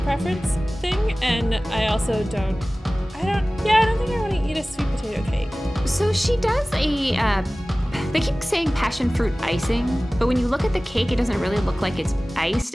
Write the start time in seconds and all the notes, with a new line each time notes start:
Already playing: F#4 C#5 G#5, swell
0.08 A#1 F#3 E4 F#4 A#4 C#5, snare, closed hi-hat, tambourine
0.19 F#2, open hi-hat, tambourine, high conga
0.32 snare, closed hi-hat, tambourine
0.44 E1 E3 E4 G#4 B4 D#5, kick, closed hi-hat, tambourine, impact
0.57 closed hi-hat, tambourine, high conga
0.68 open hi-hat, tambourine
0.79 closed hi-hat, tambourine
0.92 E3 E4 G#4 B4 D#5, kick, clap, closed hi-hat, tambourine, high conga
1.05 closed hi-hat, tambourine
1.10 F#5
1.16 open hi-hat, tambourine
1.29 E2, cross-stick, closed hi-hat, tambourine, high conga
1.40 E3 E4 G#4 B4 F#5, kick, closed hi-hat, tambourine
1.53 closed hi-hat, tambourine
1.65 E3 E4 G#4 B4 C#5, open hi-hat, tambourine
1.77 B1, closed hi-hat, tambourine, high conga
1.89 E3 E4 G#4 B4 C#5, kick, clap, closed hi-hat, tambourine
2.01 B1 E3 E4 G#4 B4 D#5, cross-stick, closed hi-hat, tambourine
2.13 open hi-hat, tambourine, high conga
2.26 closed hi-hat, tambourine
2.37 F#1 F#3 E4 F#4 A#4 C#5, kick, closed hi-hat, tambourine
2.50 closed hi-hat, tambourine, high conga
2.61 kick, clap, open hi-hat, tambourine
2.73 C#5, closed hi-hat, tambourine
2.86 F#3 E4 F#4 A#4 C#5, kick, clap, closed hi-hat, tambourine, high conga
2.98 closed hi-hat, tambourine
3.10 G#5, open hi-hat, tambourine
3.22 F#2, cross-stick, closed hi-hat, tambourine, high conga
3.34 F#3 E4 F#4 A#4 E5, kick, closed hi-hat, tambourine
3.47 closed hi-hat, tambourine
3.58 C#2 F#3 E4 F#4 A#4 C#5, open hi-hat, tambourine
3.71 closed hi-hat, tambourine, high conga
3.82 F#3 E4 F#4 A#4 C#5, kick, clap, closed hi-hat, tambourine
3.95 E1 F#3 E4 F#4 A#4 C#5, cross-stick, closed hi-hat, tambourine
4.07 F#1, open hi-hat, tambourine, high conga
4.19 closed hi-hat, tambourine
4.31 C#2 C#3 C#4 E4 G#4 B4 C#5, kick, closed hi-hat, tambourine
4.43 closed hi-hat, tambourine, high conga
4.50 D#5
4.55 open hi-hat, tambourine
4.68 closed hi-hat, tambourine
4.72 G#4
4.79 C#3 E4 G#4 B4 C#5, kick, clap, closed hi-hat, tambourine, high conga
4.92 closed hi-hat, tambourine
5.03 open hi-hat, tambourine
5.16 G#1, cross-stick, closed hi-hat, tambourine, high conga
5.28 C#3 E4 G#4 B4 E5, kick, closed hi-hat, tambourine
5.41 closed hi-hat, tambourine
5.52 C#3 E4 G#4 B4 C#5, open hi-hat, tambourine
5.64 B1, closed hi-hat, tambourine, high conga
5.76 F#3 E4 G#4 B4 C#5, kick, clap, closed hi-hat, tambourine
5.89 F#1 F#3 E4 G#4 B4 C#5, cross-stick, closed hi-hat, tambourine
6.00 F#4, open hi-hat, tambourine, high conga
6.12 C#5, closed hi-hat, tambourine
6.24 F#1 F#3 E4 F#4 A#4 C#5, kick, closed hi-hat, tambourine
6.36 closed hi-hat, tambourine, high conga
6.49 kick, clap, open hi-hat, tambourine
6.61 closed hi-hat, tambourine
6.73 F#3 E4 F#4 A#4 C#5, kick, clap, closed hi-hat, tambourine, high conga
6.82 G#5, closed hi-hat, tambourine
6.96 open hi-hat, tambourine
7.10 F#2, cross-stick, closed hi-hat, tambourine, high conga
7.21 F#3 E4 F#4 A#4 E5, kick, closed hi-hat, tambourine
7.34 closed hi-hat, tambourine
7.45 C#2, open hi-hat, tambourine
7.58 closed hi-hat, tambourine, high conga
7.70 kick, clap, closed hi-hat, tambourine
7.82 E1, cross-stick, closed hi-hat, tambourine
7.94 F#1 E3 E4 F#4 A#4 C#5, open hi-hat, tambourine, high conga
8.06 closed hi-hat, tambourine
8.18 E1 E3 E4 G#4 B4 D#5, kick, closed hi-hat, ride, tambourine
8.31 closed hi-hat, tambourine, high conga
8.42 open hi-hat, tambourine
8.49 F#5
8.55 closed hi-hat, tambourine
8.59 B4
8.66 E3 E4 G#4 B4 D#5, kick, clap, closed hi-hat, ride, tambourine, high conga
8.79 closed hi-hat, tambourine
8.91 open hi-hat, tambourine
9.03 E2, cross-stick, closed hi-hat, tambourine, high conga
9.14 E3 E4 G#4 B4 F#5, kick, closed hi-hat, ride, tambourine
9.27 closed hi-hat, tambourine
9.38 E3 E4 G#4 B4 C#5, open hi-hat, tambourine
9.51 B1, closed hi-hat, tambourine, high conga
9.63 E3 E4 G#4 B4 C#5, kick, clap, closed hi-hat, ride, tambourine
9.76 B1 E3 E4 G#4 B4 D#5, cross-stick, closed hi-hat, tambourine
9.86 open hi-hat, tambourine, high conga
10.00 closed hi-hat, tambourine
10.12 F#1 F#3 E4 F#4 A#4 C#5, kick, closed hi-hat, ride, tambourine
10.24 closed hi-hat, tambourine, high conga
10.36 kick, clap, open hi-hat, tambourine
10.48 C#5, closed hi-hat, tambourine
10.56 G#5, tambourine
10.60 F#3 E4 F#4 A#4 C#5, kick, clap, closed hi-hat, ride, high conga
10.73 closed hi-hat, tambourine
10.84 open hi-hat, tambourine
10.97 F#2, cross-stick, closed hi-hat, tambourine, high conga
11.08 F#3 E4 F#4 A#4 E5, kick, closed hi-hat, ride, tambourine
11.21 closed hi-hat, tambourine
11.33 C#2 F#3 E4 F#4 A#4 C#5, open hi-hat, tambourine
11.45 closed hi-hat, tambourine, high conga
11.57 F#3 E4 F#4 A#4 C#5, kick, clap, closed hi-hat, ride, tambourine
11.69 E1 F#3 E4 F#4 A#4 C#5, cross-stick, closed hi-hat, tambourine
11.81 F#1, open hi-hat, tambourine, high conga
11.93 closed hi-hat, tambourine
12.04 C#2 C#3 C#4 E4 G#4 B4 C#5, kick, closed hi-hat, ride, tambourine
12.17 closed hi-hat, tambourine, high conga
12.23 D#5
12.29 open hi-hat, tambourine
12.35 G#4
12.42 closed hi-hat, tambourine
12.53 C#3 E4 G#4 B4 C#5, kick, clap, closed hi-hat, ride, tambourine, high conga